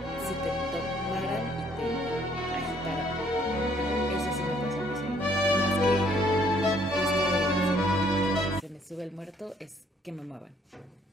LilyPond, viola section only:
\new Staff \with { instrumentName = "Viola section" } { \time 6/8 \key b \minor \tempo 4. = 70 << { e16 g16 cis'16 e'16 cis'16 g16 e16 g16 cis'16 e'16 cis'16 g16 | ais16 cis'16 e'16 fis'16 e'16 cis'16 ais16 cis'16 e'16 fis'16 e'16 cis'16 | fis16 b16 d'16 fis'16 d'16 b16 fis16 b16 d'16 fis'16 d'16 b16 | \key e \dorian e'2. |
fis'4. e'4. | } \\ { cis'2.~ | cis'2. | b2. | b4. cis'4. |
d'2. | } >> }